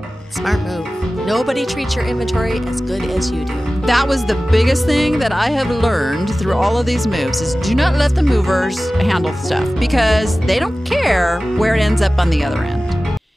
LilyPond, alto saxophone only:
\new Staff \with { instrumentName = "Alto saxophone" } { \time 4/4 \key e \major \tempo 4 = 182 r4 fis'8 gis'8 gis'4 r8 a'8~ | a'8 b'8 g'4 fis'4. r8 | r4 fis'8 g'8 g'4 r8 a'8~ | a'8 gis'8 a'4 b'4. r8 |
r4 gis'8 a'8 a'4 r8 b'8 | r4 a'8 b'8 b'4 r8 bis'8 | r4 fis'8 gis'8 gis'8 b'4 fis'8 | gis'8 fis'4 dis'2 r8 |
r4. a'8 gis'8 fis'8 e'8 dis'8 | eis'8 gis8 b8 dis'8 eis'4. gis'8 | }